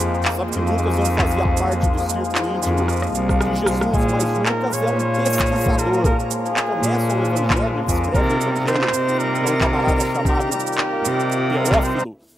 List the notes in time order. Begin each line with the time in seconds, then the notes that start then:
Already playing: F2 F3 A#3 C4 D#4 G#4 C5
0.00 G#3, cabasa
0.14 F3, cabasa
0.22 clap, cabasa
0.26 cabasa
0.31 cabasa
0.51 F2, cabasa
0.66 F3, cabasa
0.78 G#3, cabasa
0.93 cabasa
0.96 cabasa
1.01 F3, cabasa
1.05 cabasa
1.10 cabasa
1.14 cabasa
1.19 C4, kick, clap, cabasa
1.31 G#3, cabasa
1.45 F3, kick
1.57 cabasa
1.72 cabasa
1.83 kick, cabasa
1.98 F3, cabasa
2.09 G#3, cabasa
2.24 cabasa
2.30 cabasa
2.35 F3, clap, cabasa
2.43 cabasa
2.50 C4
2.62 F2 G#3, cabasa
2.77 F3, cabasa
2.88 cross-stick, cabasa
2.92 cabasa
2.96 cabasa
3.00 cross-stick, cabasa
3.03 cabasa
3.07 cabasa
3.09 cabasa
3.12 C2, cabasa
3.15 cabasa
3.29 F3, kick, cross-stick, cabasa
3.41 G#3, cross-stick, cabasa
3.56 cabasa
3.66 C2 F3, cross-stick, cabasa
3.81 C4, cross-stick, cabasa
3.93 A#2 G#3 G#4 A#4 A#5, kick, cabasa
4.09 cabasa
4.20 F3, cabasa
4.27 C#5
4.35 A#3, cabasa
4.46 G#3 A#4, clap, cabasa
4.61 F3
4.72 A#2 C#5, cabasa
4.87 cabasa
5.00 C#5, cabasa
5.13 F3, cabasa
5.25 G#3, cabasa
5.33 cabasa
5.39 kick, clap, cabasa
5.46 cabasa
5.51 F3, cabasa
5.55 cabasa
5.58 cabasa
5.61 cabasa
5.64 A#3, kick, cabasa
5.78 G#3 A#4, cabasa
5.93 F3, cabasa
6.04 A#4, kick, cabasa
6.20 cabasa
6.31 G#4, cabasa
6.45 F3, cabasa
6.56 G#3, clap, cabasa
6.82 A#2 F3, cabasa
6.97 A#3
7.09 G#3, cabasa
7.24 F3, cabasa
7.36 cabasa
7.50 kick, clap, cabasa
7.57 cabasa
7.77 F3
7.88 F2 G#3, kick, cabasa
8.04 cabasa
8.14 C3 D#3 C4 A#4, kick, cabasa
8.20 F4
8.29 A#3 A#4, cabasa
8.41 G3, cabasa
8.56 D#3, cabasa
8.64 C5 D#5, clap
8.68 cabasa
8.74 clap
8.81 clap
8.87 clap
8.93 C3, cabasa
9.08 D#3, cabasa
9.19 G3 A#4, cabasa
9.35 cabasa
9.46 D#3, cabasa
9.61 A#3, kick, clap, cabasa
9.73 G3 A#4
9.87 D#3, kick, cabasa
10.00 cabasa
10.15 cabasa
10.25 G4, kick, cabasa
10.40 D#3, cabasa
10.52 G3 G4, cabasa
10.60 cabasa
10.67 cabasa
10.73 cabasa
10.78 D#3, clap
10.93 A#3
11.04 C3 G3, cabasa
11.19 D#3, cabasa
11.32 cabasa
11.57 G3 A#4
11.65 cabasa
11.72 G3, kick, clap, cabasa
11.83 C4 C5, cabasa
11.98 G3, cabasa